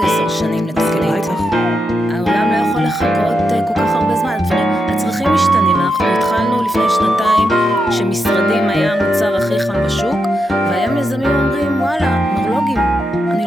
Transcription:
<<
  \new Staff \with { instrumentName = "Flute" } { \time 6/8 \key g \phrygian \tempo 4. = 80 b''8 r4. g''8 bes''8~ | bes''8 r4 aes''4 g''8 | f''4. a''4 g''8 | ges''4. des'''4 c'''8 |
b''4. d'''4 cis'''8 | c'''4. ees''8 f''8 d''8~ | d''4 d''4 f''16 g''16 f''8 | g''4 r4. f''8 |
g''4 bes''8 aes''8 ees''8 f''8 | }
  \new Staff \with { instrumentName = "Grand piano" } { \time 6/8 \key g \phrygian << { r2. | r2. | r2. | r2. |
r2. | r2 g''8 ees''8 | r2. | r2. |
r2. | } \\ { <e a d' g' b'>4 r8 <e a d' g' b'>4 r8 | <f bes ees' aes' c''>4 r8 <f bes ees' aes' bes'>4 r8 | <e a d' g' c''>4 r8 <e a d' g' c''>4 r8 | <f bes ees' aes' des''>4 r8 <f bes ees' aes' des''>4 r8 |
<fis b e' a' d''>4 r8 <fis b e' a' d''>4 r8 | <g c' f' bes' ees''>4 r8 <g c' f' bes' d''>4 r8 | <g c' f' bes' d''>4 r8 <g c' f' bes' d''>4 r8 | <g c' f' bes' d''>4 r8 <g c' f' bes' d''>4 r8 |
<f bes ees' aes' c''>4 r8 <f bes ees' aes' bes'>4 r8 | } >> }
  \new Staff \with { instrumentName = "Fingered electric bass" } { \clef bass \time 6/8 \key g \phrygian a,8 r16 a,8 r16 a,16 r16 a,16 r8 g,16 | bes,8 r16 bes,8. aes,4 ees16 r16 | g,8 r16 g,8 r16 g,16 r16 g,16 r8 f,16 | aes,8 r16 aes,8. ges,4 des16 r16 |
a,8 r16 a,8 r16 a,16 r16 a,16 r8 g,16 | bes,8 r16 bes,8. aes,4 ees16 r16 | g,8 r16 bes,8. d,8 r16 g8 r16 | g,8 r16 bes,8. d,8 r16 g,8 r16 |
f,8 r16 aes,8. c,8 r16 f8 r16 | }
>>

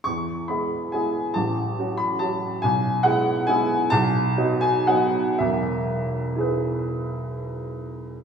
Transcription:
<<
  \new Staff \with { instrumentName = "Upright piano" } { \time 3/4 \key e \major \tempo 4 = 134 << { cis'''4 b''4 gis''4 | a''4. b''8 a''4 | gis''4 fis''4 gis''4 | a''4. gis''8 fis''4 |
e''2.~ | e''2. | } \\ { r2. | r2. | r2. | r2. |
r2 <e' gis' b'>4~ | <e' gis' b'>2. | } >> }
  \new Staff \with { instrumentName = "Upright piano" } { \time 3/4 \key e \major e,4 <gis b e'>4 <gis b e'>4 | a,,4 <fis cis' fis'>4 <fis cis' fis'>4 | b,,4 <gis b e'>4 <gis b e'>4 | b,,4 <fis b dis'>4 <fis b dis'>4 |
<e,, b,,>2.~ | <e,, b,,>2. | }
>>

